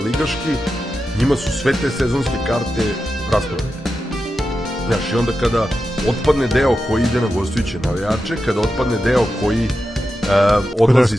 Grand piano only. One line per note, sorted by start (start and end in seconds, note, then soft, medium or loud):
0.14 2.22 D4 medium
0.14 2.22 F4 medium
0.14 2.22 A#4 medium
2.26 4.35 C4 medium
2.26 4.35 E4 medium
2.26 4.35 G4 medium
4.39 6.47 C4 medium
4.39 6.47 F4 medium
4.39 6.47 A4 medium
6.51 8.59 D#4 medium
6.51 8.59 G4 medium
6.51 8.59 A#4 medium
8.63 10.72 D4 medium
8.63 10.72 F4 medium
8.63 10.72 A#4 medium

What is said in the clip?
ligaški njima su sve te sezonske karte rasprodate. Znaš, i onda kada otpadne deo koji ide na gostujuće navijače, kada otpadne deo koji uh, odlazi